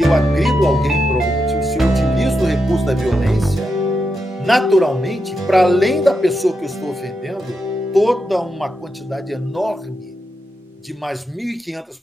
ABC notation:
X:1
M:3/4
L:1/16
Q:1/4=95
K:C
V:1 name="Pedal steel guitar"
d3 b3 a2 f4 | e8 z4 | z12 | z12 |
z12 | z12 |]
V:2 name="Twelve-string acoustic guitar"
[D,A,CF]4 [D,A,CF]2 [A,CF]2 [D,A,CF]4 | [C,E,G,CE]4 [E,G,CE]2 [G,CE]2 [E,G,CE]2 [G,CE]2 | [G,,D,F,G,B,G]4 [F,G,B,G]2 [F,G,B,G]2 [F,G,B,G]2 [F,G,B,G]2 | [G,,D,F,G,B,G]4 [F,G,B,G]2 [F,G,B,G]2 [F,G,B,G]4 |
[C,E,G,EG]12- | [C,E,G,EG]12 |]
V:3 name="Analog synth bass" clef=bass
D,,12 | C,,8- C,, B,,, A,,, G,,, | z12 | z12 |
z12 | z12 |]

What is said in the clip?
eu agrido alguém por algum motivo, se eu utilizo o recurso da violência, naturalmente, para além da pessoa que eu estou ofendendo, toda uma quantidade enorme de mais 1.500